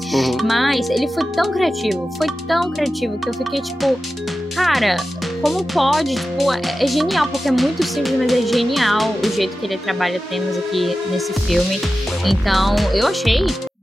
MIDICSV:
0, 0, Header, 1, 10, 480
1, 0, Start_track
1, 0, Key_signature, -4, "minor"
1, 0, Tempo, 472441
1, 25, Time_signature, 4, 2, 24, 8
1, 13893, End_track
2, 0, Start_track
2, 0, Title_t, "Ambient pad"
2, 0, Program_c, 0, 92
2, 0, Note_on_c, 0, 60, 69
2, 0, Note_on_c, 0, 65, 80
2, 0, Note_on_c, 0, 79, 79
2, 0, Note_on_c, 0, 84, 71
2, 4649, Note_off_c, 0, 79, 0
2, 4818, Note_on_c, 0, 77, 69
2, 9623, Note_off_c, 0, 65, 0
2, 9625, Note_off_c, 0, 60, 0
2, 9625, Note_off_c, 0, 77, 0
2, 9626, Note_off_c, 0, 84, 0
2, 11544, Note_on_c, 0, 60, 79
2, 11816, Note_on_c, 0, 65, 80
2, 12447, Note_on_c, 0, 84, 87
2, 13893, Note_off_c, 0, 60, 0
2, 13893, Note_off_c, 0, 65, 0
2, 13893, Note_off_c, 0, 84, 0
2, 13893, End_track
3, 0, Start_track
3, 0, Title_t, "Vibraphone"
3, 0, Program_c, 1, 11
3, 396, Note_on_c, 1, 68, 81
3, 466, Note_off_c, 1, 68, 0
3, 504, Note_on_c, 1, 68, 69
3, 589, Note_off_c, 1, 68, 0
3, 744, Note_on_c, 1, 70, 81
3, 1118, Note_off_c, 1, 70, 0
3, 1224, Note_on_c, 1, 68, 78
3, 1902, Note_off_c, 1, 68, 0
3, 2664, Note_on_c, 1, 63, 77
3, 2749, Note_off_c, 1, 63, 0
3, 2800, Note_on_c, 1, 63, 71
3, 2867, Note_off_c, 1, 63, 0
3, 4237, Note_on_c, 1, 68, 79
3, 4306, Note_off_c, 1, 68, 0
3, 4345, Note_on_c, 1, 68, 71
3, 4430, Note_off_c, 1, 68, 0
3, 5307, Note_on_c, 1, 70, 84
3, 5391, Note_off_c, 1, 70, 0
3, 5440, Note_on_c, 1, 70, 74
3, 5507, Note_off_c, 1, 70, 0
3, 6157, Note_on_c, 1, 72, 83
3, 6638, Note_off_c, 1, 72, 0
3, 8075, Note_on_c, 1, 68, 78
3, 8145, Note_off_c, 1, 68, 0
3, 8183, Note_on_c, 1, 68, 72
3, 8269, Note_off_c, 1, 68, 0
3, 8423, Note_on_c, 1, 70, 77
3, 8647, Note_off_c, 1, 70, 0
3, 9035, Note_on_c, 1, 68, 87
3, 9105, Note_off_c, 1, 68, 0
3, 9140, Note_on_c, 1, 68, 70
3, 9228, Note_off_c, 1, 68, 0
3, 9380, Note_on_c, 1, 70, 83
3, 9605, Note_off_c, 1, 70, 0
3, 9994, Note_on_c, 1, 68, 85
3, 10064, Note_off_c, 1, 68, 0
3, 10476, Note_on_c, 1, 68, 89
3, 10546, Note_off_c, 1, 68, 0
3, 10586, Note_on_c, 1, 68, 87
3, 10671, Note_off_c, 1, 68, 0
3, 10718, Note_on_c, 1, 68, 78
3, 10787, Note_off_c, 1, 68, 0
3, 10826, Note_on_c, 1, 68, 92
3, 10911, Note_off_c, 1, 68, 0
3, 10961, Note_on_c, 1, 68, 78
3, 11028, Note_off_c, 1, 68, 0
3, 11068, Note_on_c, 1, 68, 91
3, 11152, Note_off_c, 1, 68, 0
3, 11200, Note_on_c, 1, 68, 84
3, 11268, Note_off_c, 1, 68, 0
3, 11308, Note_on_c, 1, 68, 94
3, 11391, Note_off_c, 1, 68, 0
3, 11442, Note_on_c, 1, 68, 83
3, 11509, Note_off_c, 1, 68, 0
3, 11919, Note_on_c, 1, 68, 86
3, 11987, Note_off_c, 1, 68, 0
3, 12024, Note_on_c, 1, 68, 73
3, 12109, Note_off_c, 1, 68, 0
3, 12984, Note_on_c, 1, 70, 83
3, 13070, Note_off_c, 1, 70, 0
3, 13113, Note_on_c, 1, 70, 76
3, 13184, Note_off_c, 1, 70, 0
3, 13834, Note_on_c, 1, 72, 94
3, 13893, Note_off_c, 1, 72, 0
3, 13893, End_track
4, 0, Start_track
4, 0, Title_t, "Analog synth pad"
4, 0, Program_c, 2, 89
4, 0, Note_on_c, 2, 53, 72
4, 0, Note_on_c, 2, 65, 63
4, 0, Note_on_c, 2, 70, 80
4, 3824, Note_off_c, 2, 53, 0
4, 3824, Note_off_c, 2, 65, 0
4, 3825, Note_off_c, 2, 70, 0
4, 3863, Note_on_c, 2, 65, 70
4, 3864, Note_on_c, 2, 53, 76
4, 3864, Note_on_c, 2, 72, 85
4, 7666, Note_off_c, 2, 72, 0
4, 7702, Note_on_c, 2, 70, 86
4, 9584, Note_off_c, 2, 53, 0
4, 9584, Note_off_c, 2, 65, 0
4, 9605, Note_off_c, 2, 70, 0
4, 11544, Note_on_c, 2, 65, 71
4, 11545, Note_on_c, 2, 60, 79
4, 11545, Note_on_c, 2, 72, 85
4, 13893, Note_off_c, 2, 60, 0
4, 13893, Note_off_c, 2, 65, 0
4, 13893, Note_off_c, 2, 72, 0
4, 13893, End_track
5, 0, Start_track
5, 0, Title_t, "Wobble bass"
5, 0, Program_c, 3, 39
5, 12265, Note_on_c, 3, 41, 97
5, 12488, Note_off_c, 3, 41, 0
5, 13893, End_track
6, 0, Start_track
6, 0, Title_t, "FM bass"
6, 0, Program_c, 4, 39
6, 11545, Note_on_c, 4, 29, 91
6, 11768, Note_off_c, 4, 29, 0
6, 12505, Note_on_c, 4, 29, 96
6, 12968, Note_off_c, 4, 29, 0
6, 13465, Note_on_c, 4, 29, 92
6, 13688, Note_off_c, 4, 29, 0
6, 13893, End_track
7, 0, Start_track
7, 0, Title_t, "Downlifter"
7, 0, Program_c, 5, 103
7, 11545, Note_on_c, 5, 60, 77
7, 13893, Note_off_c, 5, 60, 0
7, 13893, End_track
8, 0, Start_track
8, 0, Title_t, "Riser"
8, 0, Program_c, 6, 103
8, 3864, Note_on_c, 6, 60, 71
8, 11545, Note_off_c, 6, 60, 0
8, 13893, End_track
9, 0, Start_track
9, 0, Title_t, "Swell"
9, 0, Program_c, 7, 103
9, 2905, Note_on_c, 7, 60, 67
9, 3865, Note_off_c, 7, 60, 0
9, 13893, End_track
10, 0, Start_track
10, 0, Title_t, "Drums"
10, 25, Note_on_c, 9, 42, 62
10, 126, Note_off_c, 9, 42, 0
10, 265, Note_on_c, 9, 42, 46
10, 332, Note_off_c, 9, 42, 0
10, 332, Note_on_c, 9, 42, 61
10, 398, Note_off_c, 9, 42, 0
10, 398, Note_on_c, 9, 42, 48
10, 398, Note_on_c, 9, 76, 79
10, 499, Note_off_c, 9, 42, 0
10, 499, Note_off_c, 9, 76, 0
10, 505, Note_on_c, 9, 42, 59
10, 607, Note_off_c, 9, 42, 0
10, 745, Note_on_c, 9, 42, 34
10, 847, Note_off_c, 9, 42, 0
10, 878, Note_on_c, 9, 42, 49
10, 980, Note_off_c, 9, 42, 0
10, 985, Note_on_c, 9, 42, 64
10, 1087, Note_off_c, 9, 42, 0
10, 1226, Note_on_c, 9, 76, 75
10, 1327, Note_off_c, 9, 76, 0
10, 1359, Note_on_c, 9, 42, 49
10, 1460, Note_off_c, 9, 42, 0
10, 1465, Note_on_c, 9, 42, 57
10, 1567, Note_off_c, 9, 42, 0
10, 1838, Note_on_c, 9, 42, 49
10, 1940, Note_off_c, 9, 42, 0
10, 1945, Note_on_c, 9, 42, 63
10, 2047, Note_off_c, 9, 42, 0
10, 2186, Note_on_c, 9, 42, 45
10, 2252, Note_off_c, 9, 42, 0
10, 2252, Note_on_c, 9, 42, 62
10, 2319, Note_off_c, 9, 42, 0
10, 2319, Note_on_c, 9, 42, 49
10, 2319, Note_on_c, 9, 76, 73
10, 2420, Note_off_c, 9, 42, 0
10, 2420, Note_off_c, 9, 76, 0
10, 2426, Note_on_c, 9, 42, 62
10, 2527, Note_off_c, 9, 42, 0
10, 2665, Note_on_c, 9, 42, 35
10, 2767, Note_off_c, 9, 42, 0
10, 2798, Note_on_c, 9, 42, 52
10, 2900, Note_off_c, 9, 42, 0
10, 2905, Note_on_c, 9, 42, 65
10, 3007, Note_off_c, 9, 42, 0
10, 3278, Note_on_c, 9, 42, 49
10, 3278, Note_on_c, 9, 76, 57
10, 3379, Note_off_c, 9, 42, 0
10, 3379, Note_off_c, 9, 76, 0
10, 3385, Note_on_c, 9, 42, 62
10, 3486, Note_off_c, 9, 42, 0
10, 3517, Note_on_c, 9, 76, 65
10, 3619, Note_off_c, 9, 76, 0
10, 3625, Note_on_c, 9, 42, 36
10, 3726, Note_off_c, 9, 42, 0
10, 3758, Note_on_c, 9, 42, 50
10, 3859, Note_off_c, 9, 42, 0
10, 3865, Note_on_c, 9, 38, 46
10, 3865, Note_on_c, 9, 42, 62
10, 3967, Note_off_c, 9, 38, 0
10, 3967, Note_off_c, 9, 42, 0
10, 4104, Note_on_c, 9, 46, 100
10, 4171, Note_on_c, 9, 42, 65
10, 4206, Note_off_c, 9, 46, 0
10, 4237, Note_off_c, 9, 42, 0
10, 4237, Note_on_c, 9, 42, 49
10, 4338, Note_off_c, 9, 42, 0
10, 4343, Note_on_c, 9, 38, 45
10, 4343, Note_on_c, 9, 42, 60
10, 4445, Note_off_c, 9, 38, 0
10, 4445, Note_off_c, 9, 42, 0
10, 4584, Note_on_c, 9, 46, 97
10, 4685, Note_off_c, 9, 46, 0
10, 4717, Note_on_c, 9, 42, 51
10, 4818, Note_off_c, 9, 42, 0
10, 4824, Note_on_c, 9, 38, 51
10, 4824, Note_on_c, 9, 42, 66
10, 4926, Note_off_c, 9, 38, 0
10, 4926, Note_off_c, 9, 42, 0
10, 5063, Note_on_c, 9, 46, 99
10, 5063, Note_on_c, 9, 76, 70
10, 5164, Note_off_c, 9, 46, 0
10, 5164, Note_off_c, 9, 76, 0
10, 5197, Note_on_c, 9, 42, 49
10, 5298, Note_off_c, 9, 42, 0
10, 5303, Note_on_c, 9, 38, 51
10, 5303, Note_on_c, 9, 42, 62
10, 5405, Note_off_c, 9, 38, 0
10, 5405, Note_off_c, 9, 42, 0
10, 5543, Note_on_c, 9, 46, 103
10, 5645, Note_off_c, 9, 46, 0
10, 5677, Note_on_c, 9, 42, 52
10, 5778, Note_off_c, 9, 42, 0
10, 5784, Note_on_c, 9, 38, 58
10, 5784, Note_on_c, 9, 42, 62
10, 5886, Note_off_c, 9, 38, 0
10, 5886, Note_off_c, 9, 42, 0
10, 6024, Note_on_c, 9, 46, 107
10, 6089, Note_on_c, 9, 42, 62
10, 6125, Note_off_c, 9, 46, 0
10, 6156, Note_off_c, 9, 42, 0
10, 6156, Note_on_c, 9, 42, 51
10, 6258, Note_off_c, 9, 42, 0
10, 6263, Note_on_c, 9, 38, 56
10, 6263, Note_on_c, 9, 42, 63
10, 6365, Note_off_c, 9, 38, 0
10, 6365, Note_off_c, 9, 42, 0
10, 6503, Note_on_c, 9, 46, 99
10, 6604, Note_off_c, 9, 46, 0
10, 6636, Note_on_c, 9, 42, 51
10, 6737, Note_off_c, 9, 42, 0
10, 6743, Note_on_c, 9, 38, 68
10, 6743, Note_on_c, 9, 42, 65
10, 6845, Note_off_c, 9, 38, 0
10, 6845, Note_off_c, 9, 42, 0
10, 6982, Note_on_c, 9, 46, 104
10, 7083, Note_off_c, 9, 46, 0
10, 7114, Note_on_c, 9, 42, 52
10, 7114, Note_on_c, 9, 76, 60
10, 7216, Note_off_c, 9, 42, 0
10, 7216, Note_off_c, 9, 76, 0
10, 7222, Note_on_c, 9, 38, 66
10, 7222, Note_on_c, 9, 42, 62
10, 7323, Note_off_c, 9, 38, 0
10, 7323, Note_off_c, 9, 42, 0
10, 7355, Note_on_c, 9, 76, 68
10, 7457, Note_off_c, 9, 76, 0
10, 7462, Note_on_c, 9, 46, 106
10, 7563, Note_off_c, 9, 46, 0
10, 7595, Note_on_c, 9, 42, 50
10, 7697, Note_off_c, 9, 42, 0
10, 7702, Note_on_c, 9, 38, 69
10, 7702, Note_on_c, 9, 42, 62
10, 7803, Note_off_c, 9, 38, 0
10, 7803, Note_off_c, 9, 42, 0
10, 7941, Note_on_c, 9, 38, 75
10, 7941, Note_on_c, 9, 46, 106
10, 8009, Note_on_c, 9, 42, 63
10, 8043, Note_off_c, 9, 38, 0
10, 8043, Note_off_c, 9, 46, 0
10, 8075, Note_off_c, 9, 42, 0
10, 8075, Note_on_c, 9, 42, 49
10, 8177, Note_off_c, 9, 42, 0
10, 8183, Note_on_c, 9, 38, 73
10, 8183, Note_on_c, 9, 42, 62
10, 8284, Note_off_c, 9, 38, 0
10, 8284, Note_off_c, 9, 42, 0
10, 8422, Note_on_c, 9, 38, 78
10, 8422, Note_on_c, 9, 46, 107
10, 8524, Note_off_c, 9, 38, 0
10, 8524, Note_off_c, 9, 46, 0
10, 8555, Note_on_c, 9, 42, 50
10, 8657, Note_off_c, 9, 42, 0
10, 8662, Note_on_c, 9, 38, 85
10, 8662, Note_on_c, 9, 42, 67
10, 8764, Note_off_c, 9, 38, 0
10, 8764, Note_off_c, 9, 42, 0
10, 8902, Note_on_c, 9, 38, 84
10, 8902, Note_on_c, 9, 46, 111
10, 8902, Note_on_c, 9, 76, 74
10, 9004, Note_off_c, 9, 38, 0
10, 9004, Note_off_c, 9, 46, 0
10, 9004, Note_off_c, 9, 76, 0
10, 9035, Note_on_c, 9, 42, 49
10, 9137, Note_off_c, 9, 42, 0
10, 9143, Note_on_c, 9, 38, 82
10, 9143, Note_on_c, 9, 42, 64
10, 9245, Note_off_c, 9, 38, 0
10, 9245, Note_off_c, 9, 42, 0
10, 9382, Note_on_c, 9, 38, 89
10, 9382, Note_on_c, 9, 46, 112
10, 9484, Note_off_c, 9, 38, 0
10, 9484, Note_off_c, 9, 46, 0
10, 9515, Note_on_c, 9, 42, 52
10, 9617, Note_off_c, 9, 42, 0
10, 11545, Note_on_c, 9, 36, 119
10, 11545, Note_on_c, 9, 42, 68
10, 11545, Note_on_c, 9, 49, 104
10, 11647, Note_off_c, 9, 36, 0
10, 11647, Note_off_c, 9, 42, 0
10, 11647, Note_off_c, 9, 49, 0
10, 11784, Note_on_c, 9, 46, 106
10, 11851, Note_on_c, 9, 42, 66
10, 11886, Note_off_c, 9, 46, 0
10, 11917, Note_off_c, 9, 42, 0
10, 11917, Note_on_c, 9, 42, 56
10, 12019, Note_off_c, 9, 42, 0
10, 12019, Note_on_c, 9, 38, 127
10, 12024, Note_on_c, 9, 42, 67
10, 12025, Note_on_c, 9, 36, 112
10, 12121, Note_off_c, 9, 38, 0
10, 12126, Note_off_c, 9, 42, 0
10, 12127, Note_off_c, 9, 36, 0
10, 12265, Note_on_c, 9, 46, 105
10, 12366, Note_off_c, 9, 46, 0
10, 12396, Note_on_c, 9, 42, 54
10, 12498, Note_off_c, 9, 42, 0
10, 12504, Note_on_c, 9, 42, 69
10, 12505, Note_on_c, 9, 36, 120
10, 12606, Note_off_c, 9, 36, 0
10, 12606, Note_off_c, 9, 42, 0
10, 12744, Note_on_c, 9, 46, 100
10, 12744, Note_on_c, 9, 76, 75
10, 12846, Note_off_c, 9, 46, 0
10, 12846, Note_off_c, 9, 76, 0
10, 12876, Note_on_c, 9, 42, 55
10, 12977, Note_off_c, 9, 42, 0
10, 12979, Note_on_c, 9, 38, 118
10, 12984, Note_on_c, 9, 42, 69
10, 12985, Note_on_c, 9, 36, 116
10, 13080, Note_off_c, 9, 38, 0
10, 13085, Note_off_c, 9, 42, 0
10, 13086, Note_off_c, 9, 36, 0
10, 13224, Note_on_c, 9, 46, 106
10, 13326, Note_off_c, 9, 46, 0
10, 13357, Note_on_c, 9, 42, 55
10, 13458, Note_off_c, 9, 42, 0
10, 13463, Note_on_c, 9, 42, 66
10, 13465, Note_on_c, 9, 36, 120
10, 13565, Note_off_c, 9, 42, 0
10, 13566, Note_off_c, 9, 36, 0
10, 13698, Note_on_c, 9, 38, 37
10, 13703, Note_on_c, 9, 46, 113
10, 13770, Note_on_c, 9, 42, 68
10, 13799, Note_off_c, 9, 38, 0
10, 13804, Note_off_c, 9, 46, 0
10, 13837, Note_off_c, 9, 42, 0
10, 13837, Note_on_c, 9, 42, 54
10, 13893, Note_off_c, 9, 42, 0
10, 13893, End_track
0, 0, End_of_file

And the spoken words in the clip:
Uhum. Mas ele foi tão criativo, foi tão criativo que eu fiquei tipo, cara, como pode? Tipo, é, é genial, porque é muito simples, mas é genial o jeito que ele trabalha temas aqui nesse filme. Então, eu achei